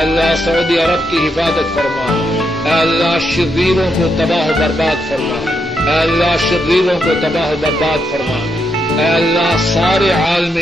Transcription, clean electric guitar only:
Already playing: G5
0.23 G5
0.54 F#5
0.85 E5
1.17 D5
1.47 D5
1.78 B4
2.09 A4
2.40 C#5
2.71 E5
4.49 F5
4.57 F#5
4.88 A5
5.47 F#5
5.77 E5
6.08 D5
6.39 D5
7.01 F#5
9.45 F#4
9.52 A4
9.83 A4

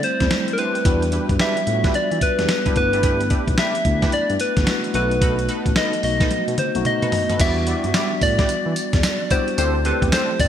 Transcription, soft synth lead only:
0.04 C5
0.53 A#4
0.59 B4
1.41 E5
1.95 D5
2.22 B4
2.77 B4
3.59 E5
4.13 D5
4.41 B4
4.95 B4
5.77 D#5
6.04 D#5
6.59 C5
6.86 D#5
7.41 E5
8.23 D5
9.31 C5
9.59 C5
9.86 B4
10.13 C5
10.40 D5

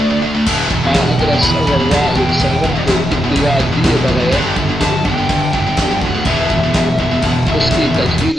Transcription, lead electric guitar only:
Already playing: D5
0.95 F#5
1.19 G5
1.41 B5
1.67 B5
1.90 A5
2.16 G5
4.80 A5
5.05 G5
5.53 G5
6.01 F#5
6.25 E5
7.00 E5
7.24 F#5
7.48 E5

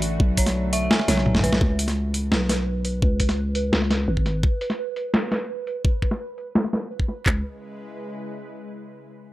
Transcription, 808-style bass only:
Already playing: A1
0.20 B1
1.08 B1
1.61 C#2
2.32 B1
3.02 C#2
3.73 C#2
4.08 G#1
7.26 C#2

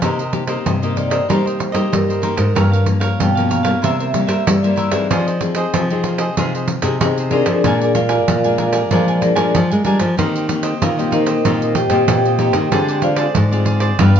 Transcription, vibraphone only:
0.67 D#5
0.96 D5
1.30 C5
1.93 A#4
3.20 G5
3.51 F5
3.84 E5
4.47 D5
7.02 D#4 G#4 C5 D#5
7.31 D4 G#4 A#4 D5
7.96 F4 A#4 D5 F5
8.29 F4 A#4 D5 F5
9.21 D4 G#4 A#4 D5
10.83 F4 F5
11.13 D#4 A#4 C5 D#5
11.76 G4 C5 D#5 G5
12.10 G4 C5 D#5 G5
13.03 F4 C5 D5 F5

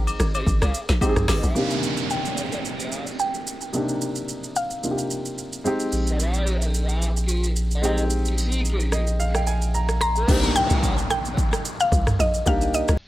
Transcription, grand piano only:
Already playing: G#3 C4 D#4 A#4
1.01 G#3 C4 D#4 G4
1.09 G#4
1.55 C3 A#3 D4 D#4 G4
3.73 C3 A#3 D4 D#4 G4
4.83 C3 A#3 D4 D#4 F4
4.91 G4
5.64 G#3 C4 D#4 G4
7.82 G#3 C4 D#4 G4
8.93 D#5
9.20 F5
9.35 G5
9.47 G#5
9.75 A#5
10.02 C6
10.27 A#3 D4 D#4 G4
12.46 A#3 D4 D#4 G4

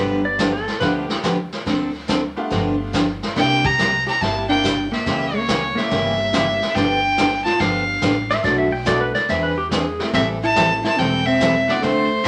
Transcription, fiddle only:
Already playing: B4
3.37 G5
3.66 A#5
4.08 A#5
4.21 A5
4.49 G5
4.93 E5
5.36 C#5
5.77 E5
6.74 G5
7.44 A5
7.60 F5
10.14 E5
10.43 A5
10.85 A5
10.99 G5
11.26 E5
11.70 D5
11.83 C5

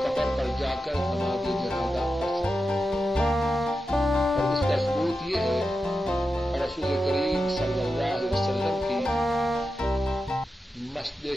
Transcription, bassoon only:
Already playing: C4
0.98 G3
1.73 F3
1.99 E3
2.22 F3
2.48 G3
3.20 A#3
3.93 D4
4.62 C4
5.34 A3
5.62 G3
6.09 F3
6.82 F#3
7.58 F#3
7.85 E3
8.10 F#3
8.31 G3
8.99 C4
9.07 A#3
9.82 G3

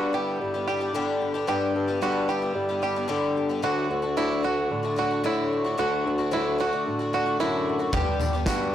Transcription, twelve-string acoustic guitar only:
Already playing: G2 D3 G3 B3 D4 G4
0.13 G3 B3 D4 G4
0.54 G3 B3 D4 G4
0.67 G3 B3 D4 G4
0.80 G3 B3 D4 G4
0.94 G2 D3 G3 B3 D4 G4
1.34 G3 B3 D4 G4
1.47 G2 D3 G3 B3 D4 G4
1.88 G3 B3 D4 G4
2.01 G2 D3 G3 B3 D4 G4
2.28 G3 B3 D4 G4
2.42 G3 B3 D4 G4
2.69 G3 B3 D4 G4
2.82 G3 B3 D4 G4
2.96 G3 B3 D4 G4
3.08 G2 D3 G3 B3 D4 G4
3.49 G3 B3 D4 G4
3.62 D3 F#3 A3 D4 F#4
4.02 A3 D4 F#4
4.17 D3 F#3 A3 D4 F#4
4.43 F#3 A3 D4 F#4
4.83 A3 D4 F#4
4.96 F#3 A3 D4 F#4
5.11 A3 D4 F#4
5.24 D3 F#3 A3 D4 F#4
5.65 A3 D4 F#4
5.78 D3 F#3 A3 D4 F#4
6.18 A3 D4 F#4
6.31 D3 F#3 A3 D4 F#4
6.58 F#3 A3 D4 F#4
6.73 A3 D4 F#4
6.99 A3 D4 F#4
7.13 F#3 A3 D4 F#4
7.26 A3 D4 F#4
7.40 D3 F#3 A3 D4 F#4
7.79 A3 D4 F#4
7.93 G2 D3 G3 B3 D4 G4
8.33 G3 B3 D4 G4
8.47 G2 D3 G3 B3 D4 G4

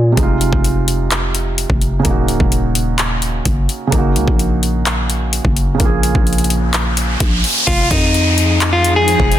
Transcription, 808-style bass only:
Already playing: A#2
0.17 F1
0.53 F1
1.70 F1
1.93 F#1
2.05 D#1
2.28 C#1
2.40 D#1
3.45 F#1
3.92 F#1
4.16 C#2
4.28 A#1
5.45 F#1
5.80 A#1
6.15 A#1
7.20 A#1
7.67 F1
7.91 F2
9.20 F1

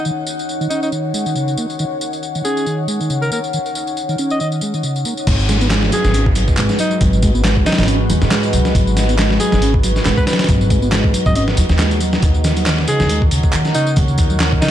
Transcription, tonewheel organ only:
0.06 D#3
0.61 D#3
0.70 C#4
0.92 D#3
1.14 G#3
1.26 D#3
1.36 C#3
1.58 A#3
1.80 D#3
2.35 D#3
2.45 C#4
2.67 D#3
2.88 G#3
3.01 D#3
3.10 C#3
3.32 A#3
3.54 D#3
4.09 D#3
4.19 C#4
4.41 D#3
4.63 G#3
4.74 D#3
4.84 C#3
5.06 A#3
5.49 G#3
5.61 B3
5.71 G#3
5.92 F#3
6.14 C#4
6.36 F#3
6.58 G#3
6.79 F#3
7.23 G#3
7.35 B3
7.44 G#3
7.66 F#3
7.88 C#4
8.09 F#3
8.31 G#3
8.53 F#3
8.97 G#3
9.09 B3
9.19 G#3
9.40 F#3
9.62 C#4
9.84 F#3
10.05 G#3
10.27 F#3
10.70 G#3
10.82 B3
10.92 G#3
11.14 F#3
11.36 C#4
11.57 F#3
11.79 G#3
12.01 F#3
12.44 D#3
12.57 F#3
12.66 D#3
12.89 C#3
13.11 G#3
13.32 C#3
13.53 D#3
13.75 C#3
14.19 D#3
14.31 F#3
14.41 D#3
14.63 C#3

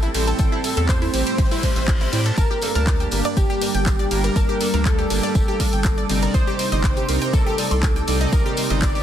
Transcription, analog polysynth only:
0.14 A2 G3 C4 E4 C5
0.64 A2 G3 C4 E4 A4
0.77 A2 G3 C4 E4 A4
1.14 A2 G3 C4 E4 G4
1.63 A2 G3 C4 E4 G4
2.13 G2 G3 C4 E4 D5
2.62 G2 G3 A#3 D4 A4
2.75 G2 G3 A#3 D4 A5
3.12 G2 G3 A#3 D4 G4
3.62 G2 G3 A#3 D4 A#4
4.11 G2 G3 A#3 D4 A#4
4.61 G2 G3 A#3 D4 A4
4.74 G2 G3 A#3 D4 A4
5.10 G2 G3 A#3 D4 G4
5.60 G2 G3 A#3 D4 A#4
6.09 C3 G3 C4 D#4 D5
6.59 C3 G3 C4 D#4 C5
6.72 C3 G3 C4 D#4 C5
7.09 C3 G3 C4 D#4 A#4
7.58 C3 G3 C4 D#4 D5
8.08 C3 G3 C4 D#4 D5
8.57 C3 G3 C4 D#4 C5
8.70 C3 G3 C4 D#4 C5

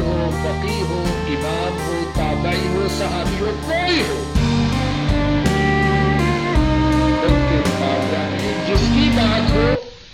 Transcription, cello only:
Already playing: D#4
0.32 G4
0.69 A#4
1.05 A4
1.79 G4
2.16 F4
4.35 A#3
4.72 C4
5.10 D4
5.45 G4
6.19 F4
6.55 D#4
7.30 D4
7.67 C4
8.77 A#3
9.49 D4

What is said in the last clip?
ہو فقی ہو، امام ہو، تابعی ہو، صحابی ہو، کوئی ہو۔ ان کے مقابلہ میں جس کی بات ہو،